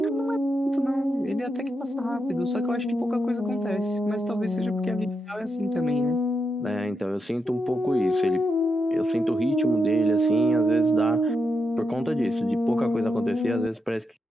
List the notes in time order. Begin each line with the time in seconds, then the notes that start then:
Already playing: D#4
0.09 C#4
1.25 B3
1.29 C#4
1.40 B3
1.46 C#4
1.51 B3
1.61 C#4
1.68 B3
1.77 C#4
1.87 B3
1.93 C#4
2.02 B3
2.09 C#4
2.16 B3
2.24 C#4
2.32 B3
2.83 A#3
3.40 G#3
4.44 F#3
5.44 B3
7.47 F#4
8.49 E4
9.50 D#4
11.29 A#3
11.97 A#3
13.34 B3